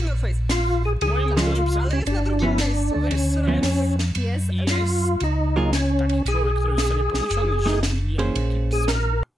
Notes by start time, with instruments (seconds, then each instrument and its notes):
Already playing: tonewheel organ A#1
0.49 tonewheel organ F4, snare, hi-hat pedal, ride
0.85 tonewheel organ G#4
1.01 tonewheel organ C#2 G#4, ride
1.37 hollow-body jazz guitar F3 G#3 C#4, tonewheel organ F4, snare, ride
1.54 hi-hat pedal
1.90 tonewheel organ C#4, ride
2.06 tonewheel organ G1 D4, ride
2.42 hollow-body jazz guitar F3 B3 C#4, tonewheel organ E4
2.58 tonewheel organ D4, snare, hi-hat pedal, ride
2.94 tonewheel organ D2 D4
3.11 tonewheel organ D2 C#4, ride
3.47 hollow-body jazz guitar F3 B3 C#4
3.63 tonewheel organ F2, snare, hi-hat pedal, ride
3.99 snare, ride
4.15 tonewheel organ F#2, ride
4.67 tonewheel organ F4, snare, hi-hat pedal, ride
5.20 tonewheel organ C#2 D#4, ride
5.56 hollow-body jazz guitar F#3 A#3 F4 G#4
5.73 tonewheel organ C#4, snare, hi-hat pedal, ride
6.09 ride
6.25 tonewheel organ B1 G#4, ride
6.78 snare, hi-hat pedal, ride
7.13 tonewheel organ B1, snare
7.30 tonewheel organ F#1, ride
7.66 hollow-body jazz guitar A3 D#4 G#4, snare
7.83 snare, hi-hat pedal, ride
8.18 hollow-body jazz guitar A#3 C#4 G#4 C5, ride
8.35 tonewheel organ A#1, ride
8.73 tonewheel organ G#4
8.88 tonewheel organ A#4, snare, hi-hat pedal, ride